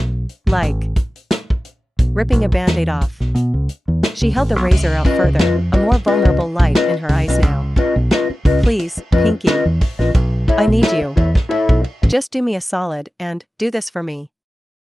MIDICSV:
0, 0, Header, 1, 6, 480
1, 0, Start_track
1, 0, Tempo, 680272
1, 1404, Time_signature, 4, 2, 24, 8
1, 8558, End_track
2, 0, Start_track
2, 0, Title_t, "Clean electric guitar"
2, 0, Program_c, 0, 27
2, 3563, Note_on_c, 0, 61, 92
2, 3566, Note_on_c, 0, 65, 89
2, 3570, Note_on_c, 0, 71, 89
2, 3575, Note_on_c, 0, 75, 102
2, 3679, Note_off_c, 0, 61, 0
2, 3680, Note_off_c, 0, 65, 0
2, 3682, Note_off_c, 0, 71, 0
2, 3685, Note_off_c, 0, 75, 0
2, 3802, Note_on_c, 0, 61, 76
2, 3807, Note_on_c, 0, 65, 93
2, 3812, Note_on_c, 0, 71, 82
2, 3814, Note_on_c, 0, 75, 95
2, 3918, Note_off_c, 0, 61, 0
2, 3920, Note_off_c, 0, 65, 0
2, 3923, Note_off_c, 0, 71, 0
2, 3924, Note_off_c, 0, 75, 0
2, 4039, Note_on_c, 0, 61, 61
2, 4045, Note_on_c, 0, 65, 60
2, 4050, Note_on_c, 0, 71, 63
2, 4052, Note_on_c, 0, 75, 72
2, 4131, Note_off_c, 0, 61, 0
2, 4135, Note_off_c, 0, 65, 0
2, 4137, Note_off_c, 0, 71, 0
2, 4138, Note_off_c, 0, 75, 0
2, 4280, Note_on_c, 0, 61, 92
2, 4285, Note_on_c, 0, 65, 86
2, 4287, Note_on_c, 0, 71, 95
2, 4291, Note_on_c, 0, 75, 88
2, 4505, Note_off_c, 0, 61, 0
2, 4507, Note_off_c, 0, 65, 0
2, 4509, Note_off_c, 0, 71, 0
2, 4511, Note_off_c, 0, 75, 0
2, 4761, Note_on_c, 0, 61, 84
2, 4768, Note_on_c, 0, 65, 80
2, 4770, Note_on_c, 0, 71, 97
2, 4775, Note_on_c, 0, 75, 90
2, 4877, Note_off_c, 0, 61, 0
2, 4880, Note_off_c, 0, 65, 0
2, 4881, Note_off_c, 0, 71, 0
2, 4884, Note_off_c, 0, 75, 0
2, 5137, Note_on_c, 0, 75, 70
2, 5141, Note_on_c, 0, 71, 70
2, 5146, Note_on_c, 0, 65, 62
2, 5150, Note_on_c, 0, 61, 52
2, 5208, Note_off_c, 0, 75, 0
2, 5210, Note_off_c, 0, 71, 0
2, 5212, Note_off_c, 0, 65, 0
2, 5214, Note_off_c, 0, 61, 0
2, 5482, Note_on_c, 0, 61, 98
2, 5486, Note_on_c, 0, 65, 87
2, 5490, Note_on_c, 0, 71, 92
2, 5494, Note_on_c, 0, 75, 97
2, 5597, Note_off_c, 0, 61, 0
2, 5599, Note_off_c, 0, 65, 0
2, 5601, Note_off_c, 0, 71, 0
2, 5603, Note_off_c, 0, 75, 0
2, 5724, Note_on_c, 0, 61, 88
2, 5727, Note_on_c, 0, 65, 84
2, 5734, Note_on_c, 0, 71, 94
2, 5739, Note_on_c, 0, 75, 91
2, 5838, Note_off_c, 0, 61, 0
2, 5839, Note_off_c, 0, 65, 0
2, 5843, Note_off_c, 0, 71, 0
2, 5845, Note_off_c, 0, 75, 0
2, 5963, Note_on_c, 0, 61, 78
2, 5967, Note_on_c, 0, 65, 66
2, 5971, Note_on_c, 0, 71, 78
2, 5976, Note_on_c, 0, 75, 76
2, 6052, Note_off_c, 0, 61, 0
2, 6054, Note_off_c, 0, 65, 0
2, 6056, Note_off_c, 0, 71, 0
2, 6058, Note_off_c, 0, 75, 0
2, 6436, Note_on_c, 0, 61, 86
2, 6442, Note_on_c, 0, 65, 89
2, 6445, Note_on_c, 0, 71, 100
2, 6449, Note_on_c, 0, 75, 101
2, 6553, Note_off_c, 0, 61, 0
2, 6556, Note_off_c, 0, 65, 0
2, 6558, Note_off_c, 0, 71, 0
2, 6559, Note_off_c, 0, 75, 0
2, 6675, Note_on_c, 0, 61, 88
2, 6680, Note_on_c, 0, 65, 101
2, 6684, Note_on_c, 0, 71, 108
2, 6686, Note_on_c, 0, 75, 114
2, 6793, Note_off_c, 0, 61, 0
2, 6795, Note_off_c, 0, 65, 0
2, 6797, Note_off_c, 0, 71, 0
2, 6798, Note_off_c, 0, 75, 0
2, 7048, Note_on_c, 0, 75, 70
2, 7054, Note_on_c, 0, 71, 57
2, 7057, Note_on_c, 0, 65, 59
2, 7062, Note_on_c, 0, 61, 52
2, 7122, Note_off_c, 0, 75, 0
2, 7125, Note_off_c, 0, 71, 0
2, 7127, Note_off_c, 0, 65, 0
2, 7129, Note_off_c, 0, 61, 0
2, 7393, Note_on_c, 0, 64, 86
2, 7398, Note_on_c, 0, 69, 87
2, 7402, Note_on_c, 0, 73, 102
2, 7405, Note_on_c, 0, 76, 109
2, 7511, Note_off_c, 0, 64, 0
2, 7514, Note_off_c, 0, 69, 0
2, 7516, Note_off_c, 0, 73, 0
2, 7518, Note_off_c, 0, 76, 0
2, 7631, Note_on_c, 0, 64, 82
2, 7638, Note_on_c, 0, 69, 90
2, 7642, Note_on_c, 0, 73, 97
2, 7644, Note_on_c, 0, 76, 107
2, 7751, Note_off_c, 0, 64, 0
2, 7754, Note_off_c, 0, 69, 0
2, 7756, Note_off_c, 0, 73, 0
2, 7757, Note_off_c, 0, 76, 0
2, 7873, Note_on_c, 0, 64, 57
2, 7878, Note_on_c, 0, 69, 64
2, 7881, Note_on_c, 0, 73, 66
2, 7887, Note_on_c, 0, 76, 69
2, 7966, Note_off_c, 0, 64, 0
2, 7969, Note_off_c, 0, 69, 0
2, 7970, Note_off_c, 0, 73, 0
2, 7973, Note_off_c, 0, 76, 0
2, 8107, Note_on_c, 0, 64, 96
2, 8114, Note_on_c, 0, 69, 93
2, 8116, Note_on_c, 0, 73, 97
2, 8122, Note_on_c, 0, 76, 99
2, 8337, Note_off_c, 0, 64, 0
2, 8340, Note_off_c, 0, 69, 0
2, 8341, Note_off_c, 0, 73, 0
2, 8344, Note_off_c, 0, 76, 0
2, 8558, End_track
3, 0, Start_track
3, 0, Title_t, "Fingered electric bass"
3, 0, Program_c, 1, 33
3, 0, Note_on_c, 1, 35, 84
3, 173, Note_off_c, 1, 35, 0
3, 333, Note_on_c, 1, 33, 68
3, 428, Note_off_c, 1, 33, 0
3, 438, Note_on_c, 1, 33, 98
3, 654, Note_off_c, 1, 33, 0
3, 1403, Note_on_c, 1, 35, 94
3, 1617, Note_off_c, 1, 35, 0
3, 1639, Note_on_c, 1, 35, 99
3, 1761, Note_off_c, 1, 35, 0
3, 1885, Note_on_c, 1, 40, 86
3, 2099, Note_off_c, 1, 40, 0
3, 2260, Note_on_c, 1, 35, 79
3, 2354, Note_off_c, 1, 35, 0
3, 2362, Note_on_c, 1, 47, 102
3, 2483, Note_off_c, 1, 47, 0
3, 2496, Note_on_c, 1, 37, 77
3, 2592, Note_off_c, 1, 37, 0
3, 2738, Note_on_c, 1, 40, 83
3, 2833, Note_off_c, 1, 40, 0
3, 2974, Note_on_c, 1, 37, 98
3, 3070, Note_off_c, 1, 37, 0
3, 3079, Note_on_c, 1, 33, 89
3, 3216, Note_off_c, 1, 33, 0
3, 3216, Note_on_c, 1, 35, 78
3, 3312, Note_off_c, 1, 35, 0
3, 3325, Note_on_c, 1, 37, 93
3, 3539, Note_off_c, 1, 37, 0
3, 3696, Note_on_c, 1, 37, 95
3, 3792, Note_off_c, 1, 37, 0
3, 3803, Note_on_c, 1, 41, 87
3, 4017, Note_off_c, 1, 41, 0
3, 4411, Note_on_c, 1, 37, 82
3, 4508, Note_off_c, 1, 37, 0
3, 4654, Note_on_c, 1, 35, 105
3, 4750, Note_off_c, 1, 35, 0
3, 5004, Note_on_c, 1, 37, 106
3, 5123, Note_off_c, 1, 37, 0
3, 5135, Note_on_c, 1, 35, 90
3, 5240, Note_off_c, 1, 35, 0
3, 5240, Note_on_c, 1, 37, 109
3, 5455, Note_off_c, 1, 37, 0
3, 5616, Note_on_c, 1, 35, 97
3, 5710, Note_off_c, 1, 35, 0
3, 5962, Note_on_c, 1, 37, 101
3, 6081, Note_off_c, 1, 37, 0
3, 6438, Note_on_c, 1, 41, 106
3, 6559, Note_off_c, 1, 41, 0
3, 6813, Note_on_c, 1, 40, 99
3, 6908, Note_off_c, 1, 40, 0
3, 7048, Note_on_c, 1, 34, 91
3, 7145, Note_off_c, 1, 34, 0
3, 7159, Note_on_c, 1, 35, 108
3, 7373, Note_off_c, 1, 35, 0
3, 7532, Note_on_c, 1, 35, 100
3, 7627, Note_off_c, 1, 35, 0
3, 7882, Note_on_c, 1, 40, 105
3, 8001, Note_off_c, 1, 40, 0
3, 8249, Note_on_c, 1, 35, 101
3, 8345, Note_off_c, 1, 35, 0
3, 8491, Note_on_c, 1, 33, 98
3, 8558, Note_off_c, 1, 33, 0
3, 8558, End_track
4, 0, Start_track
4, 0, Title_t, "Muted clean electric guitar strokes"
4, 3937, Note_on_c, 9, 29, 55
4, 4007, Note_off_c, 9, 29, 0
4, 4175, Note_on_c, 9, 29, 57
4, 4246, Note_off_c, 9, 29, 0
4, 4521, Note_on_c, 9, 29, 41
4, 4591, Note_off_c, 9, 29, 0
4, 4659, Note_on_c, 9, 29, 50
4, 4729, Note_off_c, 9, 29, 0
4, 5001, Note_on_c, 9, 29, 45
4, 5072, Note_off_c, 9, 29, 0
4, 5855, Note_on_c, 9, 29, 57
4, 5926, Note_off_c, 9, 29, 0
4, 6100, Note_on_c, 9, 29, 57
4, 6171, Note_off_c, 9, 29, 0
4, 6200, Note_on_c, 9, 29, 52
4, 6271, Note_off_c, 9, 29, 0
4, 6335, Note_on_c, 9, 29, 47
4, 6406, Note_off_c, 9, 29, 0
4, 6916, Note_on_c, 9, 29, 36
4, 6987, Note_off_c, 9, 29, 0
4, 7769, Note_on_c, 9, 29, 54
4, 7840, Note_off_c, 9, 29, 0
4, 8008, Note_on_c, 9, 29, 49
4, 8079, Note_off_c, 9, 29, 0
4, 8349, Note_on_c, 9, 29, 46
4, 8419, Note_off_c, 9, 29, 0
4, 8482, Note_on_c, 9, 29, 54
4, 8552, Note_off_c, 9, 29, 0
4, 8558, End_track
5, 0, Start_track
5, 0, Title_t, "Muted fingered electric bass strokes"
5, 5853, Note_on_c, 9, 29, 49
5, 5924, Note_off_c, 9, 29, 0
5, 6330, Note_on_c, 9, 29, 51
5, 6401, Note_off_c, 9, 29, 0
5, 6681, Note_on_c, 9, 29, 50
5, 6752, Note_off_c, 9, 29, 0
5, 7770, Note_on_c, 9, 29, 50
5, 7841, Note_off_c, 9, 29, 0
5, 8558, End_track
6, 0, Start_track
6, 0, Title_t, "Drums"
6, 206, Note_on_c, 9, 42, 52
6, 277, Note_off_c, 9, 42, 0
6, 332, Note_on_c, 9, 36, 83
6, 335, Note_on_c, 9, 38, 33
6, 403, Note_off_c, 9, 36, 0
6, 405, Note_off_c, 9, 38, 0
6, 443, Note_on_c, 9, 42, 79
6, 513, Note_off_c, 9, 42, 0
6, 679, Note_on_c, 9, 36, 84
6, 679, Note_on_c, 9, 42, 59
6, 749, Note_off_c, 9, 42, 0
6, 750, Note_off_c, 9, 36, 0
6, 817, Note_on_c, 9, 42, 46
6, 887, Note_off_c, 9, 42, 0
6, 923, Note_on_c, 9, 38, 104
6, 923, Note_on_c, 9, 42, 87
6, 993, Note_off_c, 9, 38, 0
6, 993, Note_off_c, 9, 42, 0
6, 1060, Note_on_c, 9, 36, 90
6, 1131, Note_off_c, 9, 36, 0
6, 1163, Note_on_c, 9, 42, 73
6, 1233, Note_off_c, 9, 42, 0
6, 1404, Note_on_c, 9, 36, 105
6, 1404, Note_on_c, 9, 42, 69
6, 1474, Note_off_c, 9, 36, 0
6, 1475, Note_off_c, 9, 42, 0
6, 1639, Note_on_c, 9, 36, 86
6, 1645, Note_on_c, 9, 42, 66
6, 1710, Note_off_c, 9, 36, 0
6, 1716, Note_off_c, 9, 42, 0
6, 1779, Note_on_c, 9, 36, 86
6, 1850, Note_off_c, 9, 36, 0
6, 1883, Note_on_c, 9, 42, 87
6, 1887, Note_on_c, 9, 38, 108
6, 1954, Note_off_c, 9, 42, 0
6, 1958, Note_off_c, 9, 38, 0
6, 2127, Note_on_c, 9, 36, 72
6, 2128, Note_on_c, 9, 42, 53
6, 2197, Note_off_c, 9, 36, 0
6, 2199, Note_off_c, 9, 42, 0
6, 2260, Note_on_c, 9, 38, 33
6, 2331, Note_off_c, 9, 38, 0
6, 2367, Note_on_c, 9, 42, 73
6, 2438, Note_off_c, 9, 42, 0
6, 2603, Note_on_c, 9, 42, 55
6, 2674, Note_off_c, 9, 42, 0
6, 2846, Note_on_c, 9, 38, 99
6, 2846, Note_on_c, 9, 42, 85
6, 2916, Note_off_c, 9, 38, 0
6, 2916, Note_off_c, 9, 42, 0
6, 3085, Note_on_c, 9, 46, 62
6, 3156, Note_off_c, 9, 46, 0
6, 3219, Note_on_c, 9, 38, 27
6, 3290, Note_off_c, 9, 38, 0
6, 3326, Note_on_c, 9, 36, 123
6, 3327, Note_on_c, 9, 49, 107
6, 3396, Note_off_c, 9, 36, 0
6, 3397, Note_off_c, 9, 49, 0
6, 3561, Note_on_c, 9, 36, 84
6, 3569, Note_on_c, 9, 53, 55
6, 3632, Note_off_c, 9, 36, 0
6, 3639, Note_off_c, 9, 53, 0
6, 3804, Note_on_c, 9, 53, 85
6, 3808, Note_on_c, 9, 38, 107
6, 3875, Note_off_c, 9, 53, 0
6, 3879, Note_off_c, 9, 38, 0
6, 4047, Note_on_c, 9, 36, 87
6, 4050, Note_on_c, 9, 53, 46
6, 4118, Note_off_c, 9, 36, 0
6, 4121, Note_off_c, 9, 53, 0
6, 4175, Note_on_c, 9, 36, 92
6, 4179, Note_on_c, 9, 38, 38
6, 4246, Note_off_c, 9, 36, 0
6, 4250, Note_off_c, 9, 38, 0
6, 4287, Note_on_c, 9, 53, 69
6, 4358, Note_off_c, 9, 53, 0
6, 4413, Note_on_c, 9, 36, 106
6, 4483, Note_off_c, 9, 36, 0
6, 4518, Note_on_c, 9, 53, 51
6, 4589, Note_off_c, 9, 53, 0
6, 4654, Note_on_c, 9, 36, 96
6, 4655, Note_on_c, 9, 53, 44
6, 4724, Note_off_c, 9, 36, 0
6, 4726, Note_off_c, 9, 53, 0
6, 4764, Note_on_c, 9, 38, 127
6, 4764, Note_on_c, 9, 53, 87
6, 4835, Note_off_c, 9, 38, 0
6, 4835, Note_off_c, 9, 53, 0
6, 4894, Note_on_c, 9, 53, 39
6, 4964, Note_off_c, 9, 53, 0
6, 5003, Note_on_c, 9, 46, 73
6, 5003, Note_on_c, 9, 53, 65
6, 5073, Note_off_c, 9, 46, 0
6, 5073, Note_off_c, 9, 53, 0
6, 5136, Note_on_c, 9, 38, 32
6, 5207, Note_off_c, 9, 38, 0
6, 5240, Note_on_c, 9, 53, 70
6, 5241, Note_on_c, 9, 44, 70
6, 5242, Note_on_c, 9, 36, 127
6, 5311, Note_off_c, 9, 53, 0
6, 5312, Note_off_c, 9, 36, 0
6, 5312, Note_off_c, 9, 44, 0
6, 5478, Note_on_c, 9, 36, 85
6, 5485, Note_on_c, 9, 53, 62
6, 5548, Note_off_c, 9, 36, 0
6, 5556, Note_off_c, 9, 53, 0
6, 5721, Note_on_c, 9, 53, 74
6, 5725, Note_on_c, 9, 38, 121
6, 5791, Note_off_c, 9, 53, 0
6, 5795, Note_off_c, 9, 38, 0
6, 5964, Note_on_c, 9, 36, 80
6, 5966, Note_on_c, 9, 46, 43
6, 5966, Note_on_c, 9, 53, 49
6, 6034, Note_off_c, 9, 36, 0
6, 6037, Note_off_c, 9, 46, 0
6, 6037, Note_off_c, 9, 53, 0
6, 6092, Note_on_c, 9, 36, 95
6, 6097, Note_on_c, 9, 38, 35
6, 6163, Note_off_c, 9, 36, 0
6, 6168, Note_off_c, 9, 38, 0
6, 6203, Note_on_c, 9, 44, 67
6, 6205, Note_on_c, 9, 53, 71
6, 6274, Note_off_c, 9, 44, 0
6, 6275, Note_off_c, 9, 53, 0
6, 6437, Note_on_c, 9, 53, 58
6, 6438, Note_on_c, 9, 36, 89
6, 6508, Note_off_c, 9, 53, 0
6, 6509, Note_off_c, 9, 36, 0
6, 6682, Note_on_c, 9, 38, 122
6, 6682, Note_on_c, 9, 53, 85
6, 6752, Note_off_c, 9, 38, 0
6, 6753, Note_off_c, 9, 53, 0
6, 6923, Note_on_c, 9, 46, 77
6, 6923, Note_on_c, 9, 53, 57
6, 6924, Note_on_c, 9, 36, 77
6, 6993, Note_off_c, 9, 46, 0
6, 6993, Note_off_c, 9, 53, 0
6, 6995, Note_off_c, 9, 36, 0
6, 7055, Note_on_c, 9, 38, 33
6, 7126, Note_off_c, 9, 38, 0
6, 7159, Note_on_c, 9, 53, 76
6, 7160, Note_on_c, 9, 36, 125
6, 7160, Note_on_c, 9, 44, 65
6, 7229, Note_off_c, 9, 53, 0
6, 7230, Note_off_c, 9, 44, 0
6, 7231, Note_off_c, 9, 36, 0
6, 7395, Note_on_c, 9, 36, 88
6, 7402, Note_on_c, 9, 53, 51
6, 7466, Note_off_c, 9, 36, 0
6, 7472, Note_off_c, 9, 53, 0
6, 7639, Note_on_c, 9, 53, 83
6, 7643, Note_on_c, 9, 38, 120
6, 7710, Note_off_c, 9, 53, 0
6, 7713, Note_off_c, 9, 38, 0
6, 7882, Note_on_c, 9, 36, 78
6, 7884, Note_on_c, 9, 53, 53
6, 7953, Note_off_c, 9, 36, 0
6, 7955, Note_off_c, 9, 53, 0
6, 8011, Note_on_c, 9, 36, 99
6, 8015, Note_on_c, 9, 38, 40
6, 8081, Note_off_c, 9, 36, 0
6, 8085, Note_off_c, 9, 38, 0
6, 8120, Note_on_c, 9, 53, 66
6, 8191, Note_off_c, 9, 53, 0
6, 8249, Note_on_c, 9, 36, 103
6, 8319, Note_off_c, 9, 36, 0
6, 8356, Note_on_c, 9, 53, 60
6, 8427, Note_off_c, 9, 53, 0
6, 8490, Note_on_c, 9, 36, 99
6, 8494, Note_on_c, 9, 53, 43
6, 8558, Note_off_c, 9, 36, 0
6, 8558, Note_off_c, 9, 53, 0
6, 8558, End_track
0, 0, End_of_file